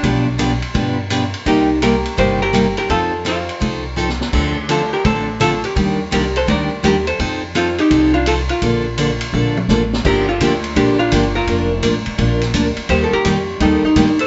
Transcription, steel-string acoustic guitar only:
X:1
M:4/4
L:1/16
Q:"Swing" 1/4=168
K:Bb
V:1 name="Steel-string acoustic guitar"
[=B,,F,=B,DG=B]2 z2 [B,,F,B,DGB] z3 [B,,F,B,DGB]2 z2 [B,,F,B,DGB] z3 | [C,G,B,EG]2 z2 [C,G,B,EG] z3 [C,G,B,EG]2 z2 [C,G,B,EG] z3 | [F,CEA]2 z2 [F,CEA] z3 [F,CEA]2 z2 [F,CEA] z3 | [D,F,CDA]2 z2 [D,F,CDA] z3 [D,F,CDA]2 z2 [D,F,CDA] z3 |
[E,G,B,DG]2 z2 [E,G,B,DG] z3 [E,G,B,DG]2 z2 [E,G,B,DG] z3 | [F,CEA]2 z2 [F,CEA] z3 [F,CEA]2 z2 [F,CEA] z3 | [D,F,B,DA]2 z2 [D,F,B,DA] z3 [D,F,B,DA]2 z2 [D,F,B,DA] z3 | [D,F,B,DG]2 z2 [D,F,B,DG] z3 [D,F,B,DG]2 z2 [D,F,B,DG] z3 |
[F,B,DFB]2 z2 [F,B,DFB] z3 [F,B,DFB]2 z2 [F,B,DFB] z3 | [E,G,B,EG]2 z2 [E,G,B,EG] z3 [E,G,B,EG]2 z2 [E,G,B,EG] z3 |]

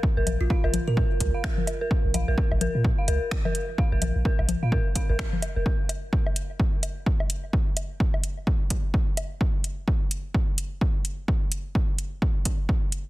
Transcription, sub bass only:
X:1
M:4/4
L:1/16
Q:"Swing 16ths" 1/4=128
K:Bbm
V:1 name="Sub bass" clef=bass
z B,,, B,,, B,,, z B,,,2 B,,2 z D,, z4 z | z B,,, B,,, B,,, z B,,,2 B,,2 z D,, z4 z | z B,,, B,,, B,,, z B,,,2 B,,2 z2 A,,, z3 F,,, | z16 |
z16 | z16 | z16 |]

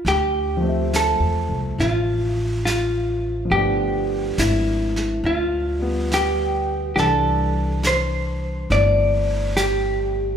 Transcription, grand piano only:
X:1
M:4/4
L:1/8
Q:"Swing" 1/4=70
K:Ddor
V:1 name="Grand piano"
z [F,A,Ce]6- [F,A,Ce] | [F,A,B,D]4- [F,A,B,D] [G,B,]3 | [E,G,D]4 [A,CE]4 |]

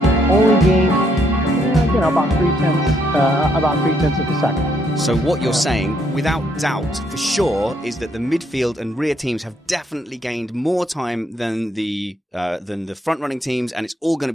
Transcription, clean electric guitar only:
X:1
M:4/4
L:1/16
Q:1/4=106
K:Dm
V:1 name="Clean electric guitar"
[FG^c] z2 [FGc] z2 [FGc] z2 [FGc] z3 [FGc] [FGc] z | [FGc] z [FGc] [FGc] z [FGd] [FGc] z3 [FGc] z3 [FGc] z | [FGc] z2 [FGc] z2 [FGc] z2 [FGc] z3 [FGc] [FGc] z | [FG^c] z [FGc] [FGc] z [FGe] [FGc] z3 [FGc] z3 [FGc] z |
[Fce] z2 [Fce] z2 [Fce] z2 [Fce] z3 [Fce] [Fce] z |]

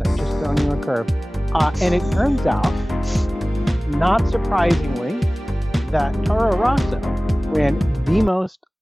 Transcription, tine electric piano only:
X:1
M:4/4
L:1/16
Q:1/4=116
K:Gphr
V:1 name="Tine electric piano"
[G,B,DF] [G,B,DG]4- [G,B,DG] z8 [A,CEG]2- | [A,CEG] z [A,CEB] z [A,CEA] z [A,CEF]6 z2 [A,CEF] z | [G,B,DF] [G,B,DG]4- [G,B,DG] z8 [A,CEG]2- | [A,CEG] z [A,CEF] z [A,CEG] z [A,CEF]6 z2 [A,CEF] z |]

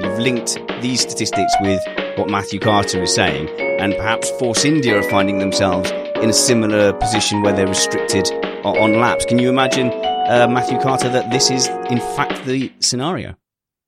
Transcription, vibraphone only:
X:1
M:4/4
L:1/16
Q:"Swing 16ths" 1/4=93
K:F#
V:1 name="Vibraphone"
z16 | A6 c6 A2 B =d- | =d6- d z8 z | A6 c4- c =e3 f2- |
f12 z4 |]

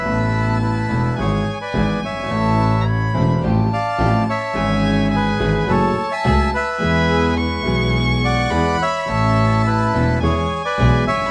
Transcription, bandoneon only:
X:1
M:4/4
L:1/16
Q:1/4=106
K:A
V:1 name="Bandoneon"
[Be]4 [EB]4 [Gc]3 [Bd]3 [ce]2- | [ce]4 z6 [d=f]4 [ce]2- | [ce]4 [GB]4 [Ac]3 [eg]3 [Be]2- | [Be]4 z6 [df]4 [ce]2- |
[ce]4 [EB]4 [Gc]3 [Bd]3 [ce]2 |]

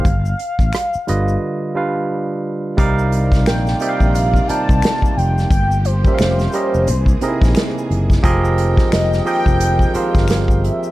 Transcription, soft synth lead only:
X:1
M:4/4
L:1/8
Q:"Swing 16ths" 1/4=88
K:Cm
V:1 name="Soft synth lead"
f6 z2 | z2 g g f =a2 g | g c6 z | z2 e g2 f2 =e |]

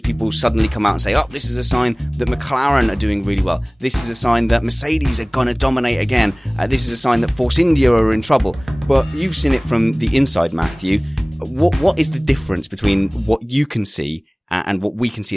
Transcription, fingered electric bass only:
X:1
M:4/4
L:1/16
Q:1/4=108
K:Bbphr
V:1 name="Fingered electric bass" clef=bass
E,,3 D,,2 z B,,,2 z2 B,,,2 z2 =D,,2 | E,, z2 D,, z D,, z B,,, B,,,2 z4 B,,,2- | B,,,3 D,,2 z B,,,2 z2 A,,,2 z2 =A,,,2 | B,,, z2 E,, z D,, z D,, B,,,2 z4 =D,,2 |
E,,3 D,, z E,, E,2 E,,2 z4 =D,,2 | E,,3 G,, z E,, E,2 E,,2 z2 E,,2 B,,,2 |]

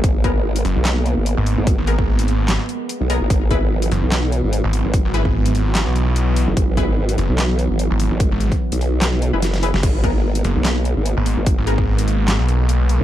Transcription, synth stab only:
X:1
M:4/4
L:1/16
Q:"Swing 16ths" 1/4=147
K:G#m
V:1 name="Synth stab"
z2 [B,GA] z12 z | z2 [B,GA] z8 z3 [B,GA] z | z2 [EGB] z12 z | z2 [EGB] z12 z |
z2 [EGB] z12 z | z8 z3 [EGB] z2 [EGB] z | z2 [B,GA] z12 z | z2 [B,GA] z12 z |]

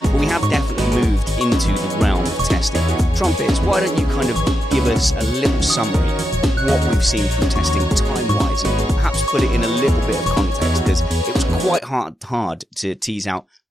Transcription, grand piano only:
X:1
M:4/4
L:1/16
Q:"Swing 16ths" 1/4=122
K:G#m
V:1 name="Grand piano"
[G,,B,DFG]2 z4 [G,,B,DFB] [G,,B,DFG] z4 [E,B,DEB]4 | [E,B,DEG]2 z4 [E,B,DEc] [E,B,DEF] z4 [E,B,DEB]4 | [C,B,CEG]2 z4 [C,B,CEB] [C,B,CEF] z4 [D,CDFc]4 | [D,CDFA]2 z4 [D,CDFd] [D,CDFG] z4 [D,CDFc]4 |
[G,,B,DFG]2 z4 [G,,B,DFB] [G,,B,DFG] z4 [E,B,DEB]4 | [E,B,DEG]2 z4 [E,B,DEc] [E,B,DEF] z4 [E,B,DEB]4 |]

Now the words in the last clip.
But we have definitely moved into the realm of testing. Trumpets, why don't you kind of give us a little summary of what we've seen from testing time wise and perhaps put it in a little bit of context because it was quite hard, hard to tease out